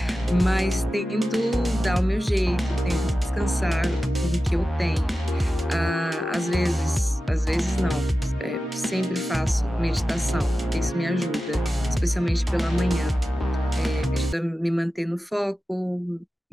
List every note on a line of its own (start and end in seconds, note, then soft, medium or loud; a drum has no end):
0.00 0.38 A#1 loud
0.00 1.94 C#3 medium
0.00 1.94 G#3 medium
0.00 4.43 A#3 medium
0.09 snare loud
0.09 closed hi-hat medium
0.28 0.37 C#4 loud
0.28 0.37 F4 medium
0.28 0.37 G#4 medium
0.28 0.37 C5 loud
0.28 closed hi-hat soft
0.40 0.87 A#1 loud
0.40 1.17 C#4 medium
0.40 1.17 F4 medium
0.40 1.17 G#4 medium
0.40 1.17 C5 loud
0.40 kick loud
0.40 open hi-hat medium
0.59 closed hi-hat medium
0.71 closed hi-hat medium
1.21 1.48 C#4 medium
1.21 1.48 F4 medium
1.21 1.48 G#4 medium
1.21 1.48 C5 loud
1.21 cross-stick soft
1.21 closed hi-hat medium
1.34 snare loud
1.34 closed hi-hat medium
1.52 1.95 A#1 loud
1.52 1.65 C#4 loud
1.52 1.65 F4 medium
1.52 1.65 G#4 medium
1.52 1.65 C5 loud
1.52 closed hi-hat soft
1.65 open hi-hat medium
1.84 closed hi-hat medium
1.96 4.44 C3 medium
1.96 4.44 D#4 medium
1.96 kick loud
1.96 closed hi-hat medium
2.27 kick loud
2.37 closed hi-hat medium
2.47 2.88 C2 loud
2.59 snare loud
2.59 closed hi-hat medium
2.77 2.88 C4 medium
2.77 2.88 D#4 medium
2.77 2.88 G4 medium
2.77 2.88 A#4 loud
2.77 closed hi-hat soft
2.90 3.37 C2 loud
2.90 3.09 C4 medium
2.90 3.09 D#4 medium
2.90 3.09 G4 medium
2.90 3.09 A#4 loud
2.90 open hi-hat medium
3.09 kick loud
3.09 closed hi-hat medium
3.22 closed hi-hat medium
3.40 4.00 C2 loud
3.40 3.52 C4 medium
3.40 3.52 D#4 medium
3.40 3.53 G4 medium
3.40 3.53 A#4 medium
3.71 closed hi-hat medium
3.84 4.12 C4 medium
3.84 4.12 D#4 medium
3.84 4.12 G4 medium
3.84 4.12 A#4 loud
3.84 snare loud
3.84 closed hi-hat medium
4.03 4.45 C2 loud
4.03 closed hi-hat soft
4.15 4.27 C4 loud
4.15 4.27 D#4 medium
4.15 4.27 G4 medium
4.15 4.27 C5 loud
4.15 open hi-hat medium
4.34 closed hi-hat medium
4.46 4.94 D#2 medium
4.46 6.94 D#3 medium
4.46 6.94 C#4 medium
4.46 6.94 G4 medium
4.46 kick loud
4.46 closed hi-hat medium
4.96 5.38 D#2 loud
4.96 kick medium
4.96 closed hi-hat medium
5.09 snare loud
5.09 closed hi-hat medium
5.28 5.37 C#4 loud
5.28 5.37 F4 medium
5.28 5.37 G4 medium
5.28 5.37 A#4 loud
5.28 closed hi-hat soft
5.40 5.87 D#2 loud
5.40 6.17 C#4 loud
5.40 6.17 F4 medium
5.40 6.17 G4 medium
5.40 6.17 A#4 loud
5.40 kick loud
5.40 open hi-hat medium
5.59 closed hi-hat medium
5.71 closed hi-hat medium
6.12 closed hi-hat medium
6.21 6.48 C#4 medium
6.21 6.48 F4 medium
6.21 6.48 G4 medium
6.21 6.48 A#4 loud
6.34 snare loud
6.34 closed hi-hat medium
6.53 6.95 D#2 loud
6.53 6.65 C#4 loud
6.53 6.65 F4 medium
6.53 6.65 G4 medium
6.53 6.65 A#4 loud
6.53 closed hi-hat soft
6.65 cross-stick medium
6.65 open hi-hat medium
6.96 9.44 C3 medium
6.96 11.92 A#3 medium
6.96 9.44 D#4 medium
6.96 kick loud
6.96 closed hi-hat medium
7.28 kick loud
7.47 7.89 C2 loud
7.47 closed hi-hat soft
7.53 closed hi-hat soft
7.59 snare loud
7.59 closed hi-hat medium
7.69 closed hi-hat soft
7.78 7.88 C4 medium
7.78 7.88 D#4 medium
7.78 7.88 G4 medium
7.78 7.88 A#4 loud
7.78 closed hi-hat soft
7.90 8.20 C2 loud
7.90 8.09 C4 medium
7.90 8.09 D#4 medium
7.90 8.09 G4 medium
7.90 8.09 A#4 loud
7.90 open hi-hat medium
8.09 kick loud
8.09 closed hi-hat medium
8.22 8.38 C2 medium
8.22 closed hi-hat medium
8.41 8.50 C4 medium
8.41 8.51 D#4 medium
8.41 8.50 G4 medium
8.41 8.51 A#4 medium
8.53 8.65 C4 medium
8.53 8.65 D#4 medium
8.53 8.65 G4 medium
8.53 8.65 A#4 loud
8.72 closed hi-hat medium
8.84 9.12 C4 medium
8.84 9.12 D#4 medium
8.84 9.12 G4 medium
8.84 9.12 A#4 medium
8.84 snare loud
8.84 closed hi-hat medium
9.03 closed hi-hat soft
9.15 9.27 C4 medium
9.15 9.27 D#4 medium
9.15 9.27 G4 medium
9.15 9.27 A#4 loud
9.15 open hi-hat medium
9.34 9.45 C2 loud
9.34 closed hi-hat medium
9.47 9.94 A#1 medium
9.47 11.94 C#3 medium
9.47 11.94 G#3 medium
9.47 kick loud
9.47 closed hi-hat medium
9.97 10.38 A#1 loud
9.97 kick medium
9.97 closed hi-hat medium
10.09 snare loud
10.09 closed hi-hat medium
10.28 10.37 C#4 loud
10.28 10.37 F4 medium
10.28 10.37 G#4 medium
10.28 10.37 C5 loud
10.28 closed hi-hat soft
10.40 10.87 A#1 loud
10.40 11.17 C#4 medium
10.40 11.17 F4 medium
10.40 11.17 G#4 medium
10.40 11.17 C5 loud
10.40 kick loud
10.40 open hi-hat medium
10.59 closed hi-hat soft
10.72 closed hi-hat medium
11.22 11.48 C#4 medium
11.22 11.48 F4 medium
11.22 11.48 G#4 medium
11.22 11.48 C5 loud
11.22 cross-stick soft
11.22 closed hi-hat medium
11.34 snare loud
11.34 closed hi-hat medium
11.53 11.95 A#1 loud
11.53 11.65 C#4 loud
11.53 11.65 F4 medium
11.53 11.65 G#4 medium
11.53 11.65 C5 loud
11.53 closed hi-hat soft
11.66 cross-stick medium
11.66 open hi-hat medium
11.85 closed hi-hat medium
11.97 14.33 C3 medium
11.97 14.33 A#3 medium
11.97 14.33 D#4 medium
11.97 kick loud
11.97 closed hi-hat medium
12.28 kick loud
12.47 12.89 C2 loud
12.47 closed hi-hat medium
12.59 snare loud
12.59 closed hi-hat medium
12.78 12.89 C4 medium
12.78 12.89 D#4 medium
12.78 12.89 G4 medium
12.78 12.89 A#4 loud
12.78 closed hi-hat soft
12.90 13.38 C2 loud
12.90 13.09 C4 medium
12.90 13.09 D#4 medium
12.90 13.09 G4 medium
12.90 13.09 A#4 loud
12.90 open hi-hat medium
13.09 kick loud
13.09 closed hi-hat medium
13.22 closed hi-hat medium
13.40 14.00 C2 loud
13.40 13.53 C4 medium
13.40 13.53 D#4 medium
13.40 13.53 G4 medium
13.40 13.53 A#4 medium
13.72 closed hi-hat soft
13.74 closed hi-hat soft
13.76 closed hi-hat soft
13.77 closed hi-hat soft
13.79 closed hi-hat soft
13.81 closed hi-hat soft
13.83 14.12 C4 loud
13.83 14.12 D#4 medium
13.83 14.12 G4 medium
13.83 14.12 A#4 loud
13.83 snare loud
13.83 closed hi-hat soft
13.85 closed hi-hat medium
14.03 14.33 C2 medium
14.03 closed hi-hat soft
14.15 14.27 C4 loud
14.15 14.27 D#4 medium
14.15 14.27 G4 medium
14.15 14.27 C5 loud
14.15 open hi-hat medium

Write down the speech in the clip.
Mas tento dar o meu jeito, tento descansar com o que eu tenho. Ah, às vezes, às vezes não, é, sempre faço meditação, isso me ajuda, especialmente pela manhã. É, me ajuda a me manter no foco,